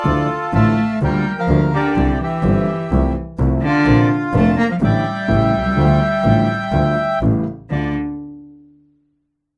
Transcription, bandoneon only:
\new Staff \with { instrumentName = "Bandoneon" } { \time 4/4 \key d \minor \tempo 4 = 126 << { d''8 r8 a''4 g''8. f''8. d''8~ | d''8 e''2 r4 d''8~ | d''8 r8 a''8 bes''16 f''16 g''2~ | g''2. r4 |
d''8 r2. r8 | } \\ { <f' a'>4 <e'' f''>4 bes'8. bes'8. g'8~ | g'8 g'2 r4 f'8~ | f'4. r8 <d'' e''>2~ | <d'' e''>2. r4 |
r1 | } >> }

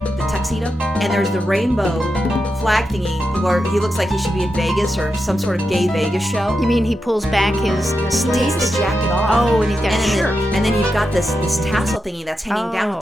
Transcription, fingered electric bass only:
\new Staff \with { instrumentName = "Fingered electric bass" } { \clef bass \time 4/4 \key c \minor \tempo 4 = 201 c,4. ees,4. g,4~ | g,4. d,4. c,4~ | c,4. c,4. f,4~ | f,4. c,4. c,4~ |
c,4. g,4. g,4~ | g,4. d,4. r4 | c,4. ees,4. f,4~ | f,4. c,4. c,4~ |
c,4. c,4. g,,4~ | g,,4. d,4. c,4 | }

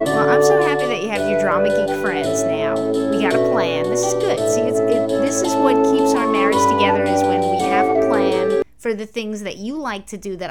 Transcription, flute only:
\new Staff \with { instrumentName = "Flute" } { \time 3/4 \key a \mixolydian \tempo 4 = 167 d'''2~ d'''8 r8 | e''4 d''4 g''8. fis''16 | e''4 e''4 cis''4 | e''4 d''4 g''8. fis''16 |
e''4 e''4 cis''4 | a''4. a''8 cis'''4 | b''4 a''8 g''4. | fis''4 e''8 b'8 cis''8 cis''8 | }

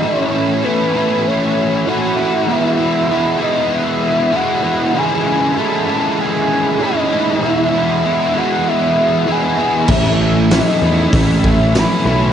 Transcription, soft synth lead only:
\new Staff \with { instrumentName = "Soft synth lead" } { \time 4/4 \key a \lydian \tempo 4 = 97 cis''4 b'4 cis''4 fis''4 | e''4. dis''8 e''4 fis''4 | gis''4 a''4 gis''4 dis''4 | e''4. fis''8 e''4 gis''4 |
e''4 dis''4 e''4 b''4 | }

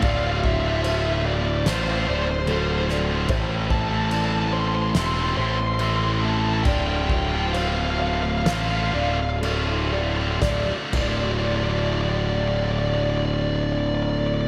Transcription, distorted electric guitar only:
\new Staff \with { instrumentName = "Distorted electric guitar" } { \time 4/4 \key d \minor \tempo 4 = 69 <d, a, d a c' f'>8. <d a c' f'>16 <d, a, d a c' f'>4 <d a c' f'>16 <d a c' f'>16 <d a c' f'>8 <d, a, d a c' f'>8 <d a c' f'>16 <d a c' f'>16 | <a, e a c' e' a'>8. <a c' e' a'>16 <a, e a c' e' a'>4 <a c' e' a'>16 <a c' e' a'>16 <a c' e' a'>8 <a, e a c' e' a'>8 <a c' e' a'>16 <a c' e' a'>16 | <d, a, d a c' f'>8. <d a c' f'>16 <d, a, d a c' f'>4 <d a c' f'>16 <d a c' f'>16 <d a c' f'>8 <d, a, d a c' f'>8 <d a c' f'>16 <d a c' f'>16 | <d, a, d a c' f'>16 r16 <d, a, d a c' f'>2.~ <d, a, d a c' f'>8 | }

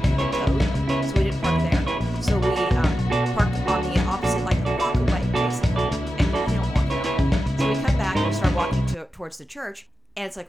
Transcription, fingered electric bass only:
\new Staff \with { instrumentName = "Fingered electric bass" } { \clef bass \time 4/4 \key b \dorian \tempo 4 = 107 cis,8 r16 cis16 r16 cis,16 cis8 cis,8 e,8 r8 bes,,8 | b,,8 r16 b,16 r16 b,,16 b,8 b,,8 d,8 r8 bes,,8 | b,,8 r16 b,16 r16 b,,16 b,8 b,,8 d,8 r8 b,,8 | cis,8 r16 cis16 r16 cis,16 cis8 cis,8 gis,8 r8 c,8 | }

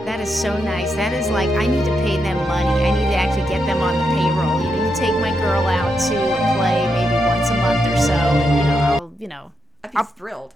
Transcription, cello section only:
\new Staff \with { instrumentName = "Cello section" } { \clef bass \time 4/4 \key ees \major \tempo 4 = 53 ees,4 d,4 c,4 ees,4 | f,4 a,4 bes,4 d4 | }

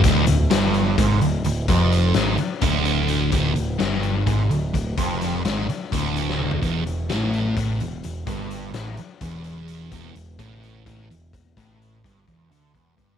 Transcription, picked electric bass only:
\new Staff \with { instrumentName = "Picked electric bass" } { \clef bass \time 7/8 \key e \minor \tempo 4 = 127 d,,8 d,,8 g,,4 aes,,8 d,,8 d,,8 | f,,4 aes,,8 r8 d,,4. | d,,8 d,,8 g,,4 aes,,8 d,,8 d,,8 | f,,4 aes,,8 r8 d,,4. |
e,,8 e,,8 a,,4 a,,8 e,,8 e,,8 | g,,4 a,,8 r8 e,,4. | e,,8 e,,8 a,,4 a,,8 e,,8 e,,8 | a,,4 g,,8 e,,8 d,8 e,,8 g,,8 | }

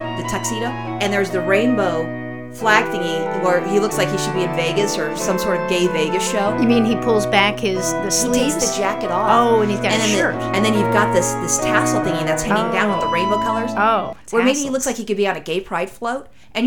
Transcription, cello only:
\new Staff \with { instrumentName = "Cello" } { \clef bass \time 3/4 \key e \minor \tempo 4 = 140 ais,2. | b,2~ b,8 r8 | e2. | d2 e4 |
fis2. | b,4 b,4. r8 | e2 c4 | b,2. |
ais,2. | b,4 dis4 e8 r8 | \key a \dorian a,2. | }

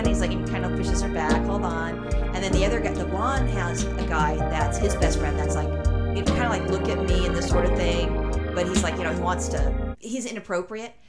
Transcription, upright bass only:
\new Staff \with { instrumentName = "Upright bass" } { \clef bass \time 6/8 \key ees \major \tempo 4. = 48 bes,,4 ees,8 bes,,4. | ees,4 bes,8 bes,,4. | ees,4 f,8 ees,4. | aes,,4 ees,8 ees,4. | }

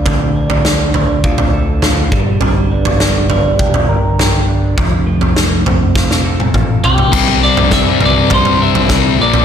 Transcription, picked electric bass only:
\new Staff \with { instrumentName = "Picked electric bass" } { \clef bass \time 4/4 \key c \mixolydian \tempo 4 = 102 d,2 d,4. g,,8 | g,,2 e,,8 g,,4. | f,,2 f,,4 a,,8 c,8 | c,4 c,4 c,16 r16 c16 r16 c,8 bes,,8 | }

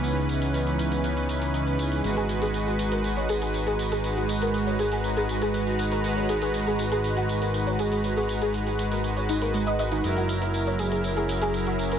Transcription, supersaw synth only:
\new Staff \with { instrumentName = "Supersaw synth" } { \time 4/4 \key gis \minor \tempo 4 = 120 <e cis' b'>1 | <gis fis' b'>1~ | <gis fis' b'>1 | <gis fis' b'>1~ |
<gis fis' b'>1 | <fis e' ais'>1 | }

